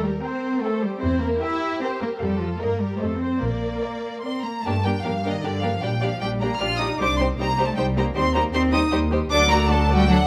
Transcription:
Already playing: D#2 A#4
0.04 G3 G4
0.24 C4 A#4 C5 G5
0.63 A3 A4 A#4 C5 G5
0.83 G3 G4
1.02 E2 C4 E4 C5
1.22 A#3 A#4
1.41 E4 G4 A#4 E5 G5
1.81 C4 A#4 C5 G5
2.01 A#3 A#4
2.20 F2 G3 G4 A4 F5
2.41 F3 F4
2.60 G2 A#3 A#4 D#5
2.80 G3 G4
2.99 F2 A3 A4 C5 D#5
3.20 C4 C5
3.41 A#1 A#3 A#4 D5
3.83 A#4 D5
4.22 C4 A#4 D5 C6
4.43 A#3 A#5
4.64 G2 A3 A#3 D4 G4 A#4 A5
4.83 G3 A#3 D4 G4 A#4 G5
5.03 G2 F3 A#3 D4 G4 A#4 F5
5.23 A#3 D4 G4 A#4
5.29 D#3 D#5
5.43 G2 D3 A#3 D4 G4 A#4 D5
5.61 F3 A#3 D4 G4 A#4 F5
5.81 A#1 G3 D4 G4 D5 G5
6.01 F3 G3 D4 G4 D5 F5
6.21 A#1 G3 D4 G4 D5 G5
6.41 G3 A#3 D4 G4 D5 A#5
6.60 A#1 G3 D4 F4 G4 D5 F6
6.79 G3 D4 D#4 G4 D5 D#6
7.00 C2 G3 D4 D#4 G4 C5 D6
7.18 G3 C4 D#4 G4 C5 C6
7.38 C2 G3 A#3 D#4 G4 C5 A#5
7.57 G3 D#4 G4 C5
7.64 A3 A5
7.76 C2 G3 D#4 G4 C5 G5
7.96 G3 A#3 D#4 G4 C5 A#5
8.15 D#2 G3 C4 D#4 G4 C5 C6
8.34 G3 A#3 D#4 G4 C5 A#5
8.53 D#2 G3 C4 D#4 G4 C5 C6
8.72 G3 D#4 G4 C5 D#6
8.91 D#2 G3 D#4 G4 C5
9.11 G3 D#4 G4 C5
9.31 D2 F#3 D4 A4 D6
9.49 A3 A#3 F#4 D5 A#5
9.69 F#3 A3 D4 A4 A5
9.89 A3 F#4 D5
9.96 G3 G5
10.09 F#3 D4 A4 F#5

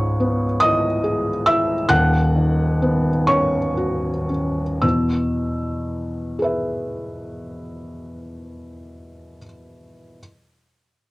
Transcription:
Already playing: C#2 G#2 C#5 C#6
0.20 B3
0.60 E4 D#5 D#6
1.04 G#4
1.46 E4 E5 E6
1.89 D#1 D#2 F#5 F#6
2.36 D#3
2.82 B3
3.27 C#4 C#5 C#6
3.77 F#4
4.29 C#4
4.82 E2 B2 E6
6.39 G#4 B4
6.44 E5

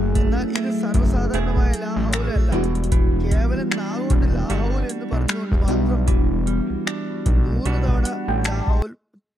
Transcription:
Already playing: F#1 F#3 A3 C#4 E4 G#4
0.15 A3, kick, closed hi-hat
0.38 F#1
0.55 E4, finger snap
0.94 F#1, kick, closed hi-hat
1.33 E1 A3 E4 G#4, closed hi-hat
1.56 kick
1.73 closed hi-hat
1.96 A1
2.13 A3, finger snap, closed hi-hat
2.36 kick
2.51 E1 E3 G3 B3 D4 E4, closed hi-hat
2.55 F#4
2.64 closed hi-hat
2.75 closed hi-hat
2.84 closed hi-hat
2.92 E3, kick, closed hi-hat
3.31 G3, kick, closed hi-hat
3.54 E1
3.71 D4, finger snap
4.10 E1, kick, closed hi-hat
4.50 G1 G3 D4 F#4, closed hi-hat
4.89 closed hi-hat
5.12 B1
5.28 G3, finger snap, closed hi-hat
5.52 E1, kick
5.66 B1 G3 B3 D4 E4, closed hi-hat
5.71 F#4
6.08 E1 E3, kick, closed hi-hat
6.47 G3, closed hi-hat
6.70 B1
6.87 D4, finger snap
7.26 B1, kick, closed hi-hat
7.66 B1 G3 D4 F#4, closed hi-hat
7.88 kick
8.05 F#5, closed hi-hat
8.28 A1 G5
8.44 G3 A5, finger snap, closed hi-hat
8.67 kick

